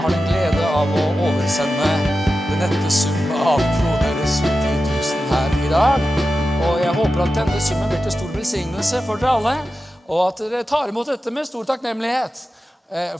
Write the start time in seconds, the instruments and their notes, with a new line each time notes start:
Already playing: clean electric guitar G4, tonewheel organ G4 E5 B5
0.08 fingered electric bass F#2, steel-string acoustic guitar E3 B3 G4, clean electric guitar G3, fiddle E5, snare, ride
0.31 clean electric guitar E3 G3 B3 G4, kick, ride
0.52 fingered electric bass G2, steel-string acoustic guitar G3 B3, tonewheel organ A4 G5 B5, fiddle D5, kick, crash
0.56 steel-string acoustic guitar D4 A4
0.74 fingered electric bass G2, clean electric guitar B3 D4 A4, fiddle C#5, ride
0.96 steel-string acoustic guitar G3 B3 D4, snare, ride
1.00 steel-string acoustic guitar A4
1.17 steel-string acoustic guitar D4 A4, ride
1.21 steel-string acoustic guitar B3, fiddle D5
1.39 steel-string acoustic guitar G3 B3 D4 A4, ride
1.45 fiddle D5
1.61 steel-string acoustic guitar B3 D4 A4, ride
1.83 fingered electric bass G2, steel-string acoustic guitar G3 B3 D4 A4, snare, ride
2.05 clean electric guitar B3 D4 A4, fiddle G5, kick, ride
2.26 fingered electric bass G2, steel-string acoustic guitar G3 B3 D4 A4, kick, ride
2.48 fingered electric bass G2, clean electric guitar B3 D4 A4, ride
2.71 steel-string acoustic guitar G3 B3 D4 A4, snare, ride
2.92 steel-string acoustic guitar B3 D4 A4, ride
3.14 steel-string acoustic guitar G3 B3 D4 A4, ride
3.36 steel-string acoustic guitar B3 D4 A4, ride
3.56 fingered electric bass A1, steel-string acoustic guitar G3 B3 D4 A4, fiddle E5, snare, ride
3.79 clean electric guitar B3 D4 A4, fiddle E5, kick, ride
4.00 fingered electric bass D2, steel-string acoustic guitar D3 A3 D4 F#4, fiddle D5, tonewheel organ F#5 D6, kick, ride
4.04 clean electric guitar A4
4.22 fingered electric bass D2, clean electric guitar F#4 A4, fiddle F#5, ride
4.26 clean electric guitar D4
4.43 steel-string acoustic guitar D3 A3 D4 F#4, fiddle E5, snare, ride
4.48 clean electric guitar A4
4.64 steel-string acoustic guitar D4 F#4, fiddle D5, ride
4.68 steel-string acoustic guitar A3
4.85 steel-string acoustic guitar D3 A3, fiddle D5, ride
4.90 steel-string acoustic guitar D4 F#4
5.09 steel-string acoustic guitar A3 D4 F#4, clean electric guitar A4, ride
5.30 fingered electric bass D2, steel-string acoustic guitar D3 A3 D4 F#4, fiddle D5, snare, ride
5.34 clean electric guitar A4
5.51 fingered electric bass D2, steel-string acoustic guitar D3 A3 D4 F#4, clean electric guitar A4, tonewheel organ D6, kick, ride
5.73 clean electric guitar D3 D4 F#4 A4, fiddle D5, ride
5.95 fingered electric bass D2, clean electric guitar D4 F#4 A4, ride
6.17 steel-string acoustic guitar D3 A3 D4, clean electric guitar A4, snare, ride
6.21 steel-string acoustic guitar F#4
6.39 steel-string acoustic guitar A3 D4 F#4, ride
6.59 steel-string acoustic guitar D3 A3 D4, snare
6.64 steel-string acoustic guitar F#4
6.80 steel-string acoustic guitar A3 D4 F#4, clean electric guitar A4, high tom
6.93 high tom
7.03 fingered electric bass D2, steel-string acoustic guitar D3 A3 D4 F#4, mid tom
7.07 clean electric guitar A4
7.25 clean electric guitar D4 F#4 A4, floor tom
7.36 floor tom
7.45 fingered electric bass G1, steel-string acoustic guitar G3 B3 D4 A4, fiddle F#5, kick, closed hi-hat
7.67 steel-string acoustic guitar B3 D4 A4, fiddle E5, closed hi-hat
7.90 steel-string acoustic guitar G3 B3 D4 A4, snare, closed hi-hat
8.11 steel-string acoustic guitar B3 D4 A4, fiddle D5, closed hi-hat
8.33 steel-string acoustic guitar G3 B3 D4 A4, kick, closed hi-hat
8.55 fingered electric bass D2, clean electric guitar G3 B3 D4 A4, closed hi-hat
8.76 fingered electric bass G2, steel-string acoustic guitar G3 B3 D4 A4, fiddle E5, snare, closed hi-hat
8.98 steel-string acoustic guitar B3 D4 A4, fiddle D5, closed hi-hat
9.19 fingered electric bass G1, steel-string acoustic guitar G3 B3 D4 A4, kick, closed hi-hat
9.42 steel-string acoustic guitar B3 D4 A4, closed hi-hat
9.62 steel-string acoustic guitar G3 B3 D4 A4, snare, closed hi-hat
9.84 steel-string acoustic guitar B3 D4 A4, closed hi-hat
10.07 steel-string acoustic guitar G3 B3 D4 A4, kick, closed hi-hat
10.30 fingered electric bass D2, clean electric guitar G3 B3 D4 A4, closed hi-hat
10.50 fingered electric bass G2, steel-string acoustic guitar G3 B3 D4 A4, snare, closed hi-hat
10.56 clean electric guitar A4
10.72 steel-string acoustic guitar B3 D4 A4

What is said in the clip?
har den glede av å oversende den nette sum av kroner 10 000 her i dag. Og jeg håper at denne summen blir til stor velsignelse for dere alle, og at dere tar imot dette med stor takknemlighet. Eh,